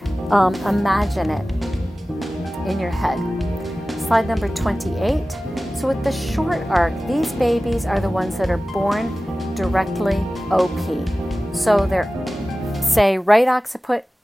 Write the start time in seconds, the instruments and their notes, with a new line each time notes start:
Already playing: tine electric piano F3 A#3 D#4 A#4
0.05 fretless electric bass D#2, kick, closed hi-hat
0.18 tine electric piano F3 A#3 D#4 G4
0.30 muted fretless electric bass stroke, closed hi-hat
0.42 fretless electric bass C3
0.54 snare, closed hi-hat
0.64 fretless electric bass D#2, tine electric piano F3 A#3 D#4 A#4 A#5
0.78 tine electric piano G#5, closed hi-hat
0.90 fretless electric bass C#2, tine electric piano G5
1.01 tine electric piano F5, kick, snare
1.14 tine electric piano F3 A#3 D#4 G4 D#5
1.25 fretless electric bass G#2, tine electric piano C#5, mid tom
1.37 tine electric piano F4, mid tom
1.49 fretless electric bass D#2, kick
1.62 tine electric piano F3 A#3 D#4 A#4, snare
1.73 fretless electric bass F2, string machine D#3 A#3, kick, closed hi-hat
1.77 string machine G4
1.98 muted fretless electric bass stroke, closed hi-hat
2.09 fretless electric bass D#3, tine electric piano F3 A#3 D#4 G4
2.22 tine electric piano A#4, snare, closed hi-hat
2.33 fretless electric bass F2, tine electric piano D#5
2.45 tine electric piano G5, snare, closed hi-hat
2.54 fretless electric bass D#2, tine electric piano F3 A#3 D#4 G4 A#5
2.62 tine electric piano G#5
2.69 tine electric piano G5, snare, closed hi-hat
2.81 tine electric piano G#5
2.92 fretless electric bass A#2, tine electric piano A#5, kick, closed hi-hat
3.04 tine electric piano F3 A#3 D#4 A#4 C6
3.17 fretless electric bass F3, tine electric piano A#5, closed hi-hat
3.28 tine electric piano G5
3.39 fretless electric bass F2, tine electric piano D#5, kick, closed hi-hat
3.52 tine electric piano F3 A#3 D#4 G4 A#4
3.64 muted fretless electric bass stroke, snare, closed hi-hat
3.76 fretless electric bass D#3
3.89 snare, closed hi-hat
4.00 fretless electric bass F2, tine electric piano F3 A#3 D#4 G4
4.13 snare, closed hi-hat
4.24 fretless electric bass D#2
4.37 kick, closed hi-hat
4.48 tine electric piano F3 A#3 D#4 A#4
4.61 fretless electric bass A#2, tine electric piano A#5, kick, snare, closed hi-hat
4.84 fretless electric bass F2, tine electric piano F5, closed hi-hat
4.98 tine electric piano F3 A#3 D#4 G4
5.09 fretless electric bass D#2, string machine C#3 A#3 F4, tine electric piano D#5, kick, closed hi-hat
5.33 tine electric piano F5, muted fretless electric bass stroke, snare, closed hi-hat
5.44 fretless electric bass C3, tine electric piano F3 A#3 D#4 G#4
5.57 snare, closed hi-hat
5.68 fretless electric bass D#2
5.81 closed hi-hat
5.92 fretless electric bass C#2, tine electric piano F3 A#3 D#4 G4
6.04 snare, closed hi-hat
6.27 fretless electric bass G#2, kick, closed hi-hat
6.40 tine electric piano F3 A#3 D#4 G4
6.51 fretless electric bass D#3, snare, closed hi-hat
6.75 fretless electric bass D#2, tine electric piano G5, kick, closed hi-hat
6.88 tine electric piano F3 G3 A#3 D#4
7.00 tine electric piano G#5, muted fretless electric bass stroke, closed hi-hat
7.12 fretless electric bass C3
7.23 snare, closed hi-hat
7.35 fretless electric bass D#2, tine electric piano F3 A#3 D#4 A#4
7.48 snare, closed hi-hat
7.60 fretless electric bass C#2
7.72 kick, closed hi-hat
7.85 tine electric piano F3 G3 A#3 D#4
7.96 fretless electric bass G#2, tine electric piano G#5, kick, closed hi-hat
8.19 fretless electric bass D#3, snare, closed hi-hat
8.32 tine electric piano F3 A#3 D#4 A#4
8.44 fretless electric bass F2, string machine D#3 A#3 G4, tine electric piano A#5, kick, closed hi-hat
8.68 tine electric piano C6, muted fretless electric bass stroke, closed hi-hat
8.79 fretless electric bass D#3, tine electric piano F3 A#3 D#4 G4
8.92 snare, closed hi-hat
9.04 fretless electric bass F2
9.16 closed hi-hat
9.27 fretless electric bass D#2, tine electric piano F3 A#3 D#4 G4
9.40 snare, closed hi-hat
9.64 fretless electric bass A#2, kick, closed hi-hat
9.75 tine electric piano F3 A#3 D#4 G4
9.87 fretless electric bass F3, closed hi-hat
10.11 fretless electric bass F2, tine electric piano A#5, kick, closed hi-hat
10.24 tine electric piano F3 A#3 D#4 A#4
10.35 tine electric piano C6, muted fretless electric bass stroke, snare, closed hi-hat
10.47 fretless electric bass D#3
10.59 snare, closed hi-hat
10.71 fretless electric bass F2, tine electric piano F3 A#3 D#4 G4
10.83 closed hi-hat
10.94 fretless electric bass D#2
11.06 kick, snare, closed hi-hat
11.19 tine electric piano F3 A#3 D#4 G4
11.31 fretless electric bass A#2, kick, snare, closed hi-hat
11.45 tine electric piano A#4
11.53 fretless electric bass F3, tine electric piano D#5, closed hi-hat
11.67 tine electric piano F3 A#3 D#4 G4 G5
11.78 fretless electric bass D#2, string machine C#3 G#3 F4, tine electric piano G#5, kick, closed hi-hat
11.90 tine electric piano G5
12.01 tine electric piano F5, muted fretless electric bass stroke, closed hi-hat
12.14 fretless electric bass C3, tine electric piano F3 A#3 D#4 G#4 D#5
12.26 tine electric piano C#5, snare, closed hi-hat
12.38 fretless electric bass D#2, tine electric piano F5
12.49 tine electric piano G5, closed hi-hat
12.62 fretless electric bass C#2, tine electric piano F3 A#3 D#4 G#4 D#5
12.74 tine electric piano F5, snare, closed hi-hat
12.87 tine electric piano G#4
12.97 fretless electric bass G#2, tine electric piano C#5, kick, closed hi-hat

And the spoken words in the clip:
um, imagine it, in your head. Slide number 28. So, with the short arc, these babies are the ones that are born directly OP. So, they're, say, right occiput